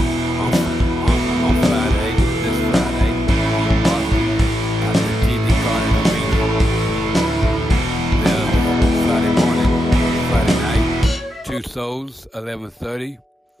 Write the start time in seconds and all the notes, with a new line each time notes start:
Already playing: E1 E2 B2 E3 E4
0.52 E2, snare, open hi-hat
0.80 kick
1.05 E1 E2 B2 A3 B3 E4, kick, open hi-hat
1.10 E3
1.36 E1 E4
1.49 kick
1.63 D2 G4, snare, open hi-hat
1.89 E1 E2 B2 E3, kick
1.94 A4
2.18 E1 G4, kick, open hi-hat
2.35 A4
2.44 D2 A3 B3 E4
2.74 B1 E4, snare, open hi-hat
3.01 kick
3.27 A1 A2 E3 A3 C#4 E4, kick, open hi-hat
3.31 A3
3.56 A1
3.71 kick
3.84 C#2, snare, open hi-hat
4.10 A1 A2 E3 A3 C#4 E4, kick
4.39 A1, kick, open hi-hat
4.94 A2 E3 A3, snare, open hi-hat
5.22 kick
5.48 A1 A2 E3 A3 C#4 E4, kick, open hi-hat
5.53 A3
5.77 A1 E4
5.91 kick
6.05 F#1, snare, open hi-hat
6.10 G4
6.32 A1 A2 E3 A3 C#4 E4, kick
6.37 A4
6.60 A1, kick, open hi-hat
6.64 G4
6.77 A4
6.87 F#1
7.15 D2 A2 E3 A3 E4, snare, open hi-hat
7.43 kick
7.69 E1 E2 B2 E3, kick, open hi-hat
7.97 E1
8.12 kick
8.24 G#1 F#4, snare, open hi-hat
8.28 G4
8.45 C5
8.52 E1 E2 B2 E3 G#3 B3 E4, kick
8.58 D5
8.82 E1, kick, open hi-hat
8.87 G5
9.13 E5
9.37 E2 B2 E3, snare, open hi-hat
9.65 kick
9.91 E1 E2 B2 E3 D#5, kick, open hi-hat
9.96 E5
10.19 E1 G#3 B3 E4
10.34 kick
10.48 D2, snare, open hi-hat
10.74 E1 E2 B2 E3, kick
11.03 C#5, kick, crash
11.30 E5
11.47 C#5